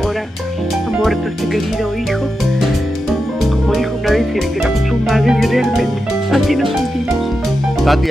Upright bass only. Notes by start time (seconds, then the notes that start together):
0.03 F2
0.92 D#2
1.04 E2
1.71 G#1
2.05 A1
2.40 C2
2.73 E2
3.07 D#2
3.40 C2
3.74 A#1
4.08 D2
4.41 E2
4.74 C2
5.08 C#2
5.42 F2
5.75 G#2
6.09 G2
6.43 F2
6.76 E2
7.10 D#2
7.44 C#2
7.78 C2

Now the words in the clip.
ahora ha muerto este querido hijo. Como dijo una vez él, que éramos sus madres y realmente así nos sentimos. Tati